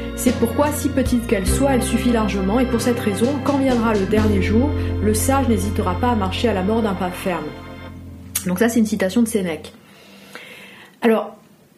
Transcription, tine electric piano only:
Already playing: A#2 A#3 C#4 F4 A#4 C#5
1.44 C3 G3 C4 E4
1.49 G4 A#4
1.58 C5
4.09 A3 C4
4.16 F2 D#4 F4
4.23 A4

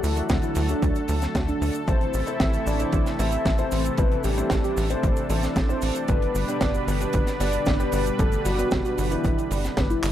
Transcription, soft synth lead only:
0.03 E4
0.43 E4
0.69 D4
1.48 D4
1.88 C5
2.27 E5
2.67 D5
3.19 E5
3.59 C5
3.98 B4
4.24 G4
4.64 G4
4.90 C5
5.69 C5
6.09 B4
6.48 D5
6.88 B4
7.40 D5
7.80 B4
8.19 A4
8.46 F#4
8.85 F#4
9.11 E4
9.90 E4

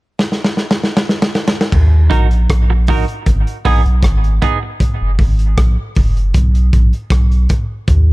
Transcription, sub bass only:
1.73 D#2
2.11 A#1
2.50 A#1
3.27 G#1
3.66 A#1
3.86 B1
4.03 G#1
5.02 F#1
5.20 G#1
5.58 A#1
5.97 F#1
6.35 B1
6.74 A#1
7.11 B1
7.88 D#2

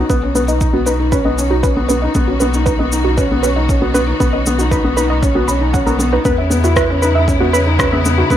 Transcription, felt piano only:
0.09 B3
0.23 C#4
0.35 B3
0.48 D#4
0.61 D#4
0.73 B3
0.86 D#4
1.00 D#4
1.12 C#4
1.25 B3
1.39 C#4
1.51 D#4
1.64 C#4
1.77 B3
1.90 B3
2.03 D#4
2.16 B3
2.29 C#4
2.42 B3
2.55 D#4
2.67 D#4
2.80 B3
2.93 D#4
3.06 D#4
3.18 C#4
3.32 B3
3.44 C#4
3.57 D#4
3.70 C#4
3.82 B3
3.95 B3
4.07 D#4
4.20 B3
4.33 C#4
4.47 B3
4.60 D#4
4.72 D#4
4.84 B3
4.97 D#4
5.10 D#4
5.22 C#4
5.35 B3
5.48 C#4
5.61 D#4
5.74 C#4
5.87 B3
5.99 B3
6.12 D#4
6.25 B3
6.38 C#4
6.50 B3
6.64 E4
6.77 E4
6.90 C#4
7.03 D#4
7.15 D#4
7.28 C#4
7.41 B3
7.54 C#4
7.67 D#4
7.80 C#4
7.93 B3
8.06 B3
8.19 D#4
8.32 B3

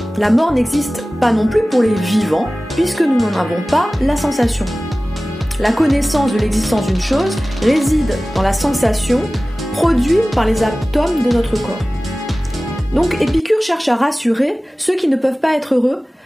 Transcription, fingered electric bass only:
0.00 F#2
0.24 F#2
0.49 F#1
0.74 E2
0.87 E2
0.98 muted fingered electric bass stroke
1.12 E2
1.47 E1
1.86 G#2
1.96 G#2
2.21 G#2
2.35 muted fingered electric bass stroke
2.46 G#1
2.70 C#2
2.84 C#2
3.19 G#2
3.69 F2
3.93 F#2
4.18 F#2
4.42 F#1
4.67 E2
4.81 E2
5.05 E2
5.41 E1
5.79 G#2
5.90 G#2
6.14 G#2
6.28 muted fingered electric bass stroke
6.39 G#1
6.64 C#2
6.77 C#2
7.13 G#2
7.62 F2
7.87 F#2
8.11 F#2
8.36 F#1
8.60 E2
8.74 E2
8.99 E2
9.34 E1
9.73 G#2
9.84 G#2
10.08 G#2
10.22 muted fingered electric bass stroke
10.33 G#1
10.57 C#2
10.71 C#2
11.45 C#2
11.56 B1
11.80 F#2
12.05 F#2
12.29 F#1
12.54 E2
12.68 E2
12.93 E2
13.28 E1

